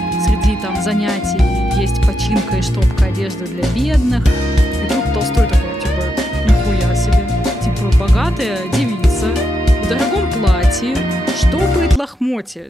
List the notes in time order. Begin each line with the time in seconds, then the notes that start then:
Already playing: D#3 F3 G#3 C4 D#4 F4 G#4 G#5
0.11 F3, closed hi-hat
0.28 kick, closed hi-hat
0.43 G#5, kick, closed hi-hat
0.60 closed hi-hat
0.70 G5
0.75 F2 F5, closed hi-hat
0.91 closed hi-hat
1.08 snare
1.23 F2, closed hi-hat
1.38 A#1 C3 G#3 A#3 C4 D4 F4 A#4 G5, kick, open hi-hat
1.55 G#1, closed hi-hat
1.71 A#1 G#5, closed hi-hat
1.86 closed hi-hat
2.03 kick, closed hi-hat
2.19 A#1, snare, closed hi-hat
2.36 snare
2.51 A#1, closed hi-hat
2.67 A#2, closed hi-hat
2.82 kick, closed hi-hat
2.98 G#2, kick, closed hi-hat
3.15 closed hi-hat
3.30 closed hi-hat
3.46 closed hi-hat
3.62 A#1, snare
3.77 C2, snare, closed hi-hat
3.94 kick, open hi-hat
4.09 A#1, closed hi-hat
4.25 C#2 C#3 F3 G#3 A#3 C#4 D#4 F4 A#4 D#5, kick, crash
4.41 closed hi-hat
4.58 kick, closed hi-hat
4.73 D#2, closed hi-hat
4.89 F5, snare, closed hi-hat
5.05 C#2, closed hi-hat
5.21 C#3, closed hi-hat
5.37 kick, closed hi-hat
5.53 C#5, kick, closed hi-hat
5.85 C#2 D#5, closed hi-hat
6.01 closed hi-hat
6.17 snare, closed hi-hat
6.33 C#2, snare, closed hi-hat
6.48 A#1 D3 G#3 A#3 D4 F4 G#4 D5 F5, kick, crash
6.65 G#1, closed hi-hat
6.81 A#1, closed hi-hat
6.96 closed hi-hat
7.13 kick, closed hi-hat
7.28 A#1, snare, closed hi-hat
7.44 snare, closed hi-hat
7.61 A#1, closed hi-hat
7.76 A#2, closed hi-hat
7.92 kick, closed hi-hat
8.08 A#1, kick, closed hi-hat
8.25 closed hi-hat
8.40 closed hi-hat
8.56 closed hi-hat
8.72 A#2, snare, closed hi-hat
8.89 closed hi-hat
9.03 D#2 D#3 G3 A#3 D#4 F4 G4 F5, kick, open hi-hat
9.20 D2, snare, closed hi-hat
9.36 D#2 D#5, closed hi-hat
9.67 kick, closed hi-hat
9.83 F2, snare, closed hi-hat
9.99 F5, snare, closed hi-hat
10.16 D#2, closed hi-hat
10.31 D#3, closed hi-hat
10.47 kick, closed hi-hat
10.63 D5, kick, closed hi-hat
10.95 F2 D#5, closed hi-hat
11.11 closed hi-hat
11.27 snare, closed hi-hat
11.43 F2, kick, closed hi-hat
11.58 C2 A#3 D#4 F4 G4 D5 F5, open hi-hat
11.75 D2, snare, closed hi-hat
11.91 D#2, kick, closed hi-hat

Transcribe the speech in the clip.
среди там занятий есть починка и штопка одежды для бедных. И тут Толстой такой, типа, нихуя себе, типа богатая девица, в дорогом платье, штопает лохмотья.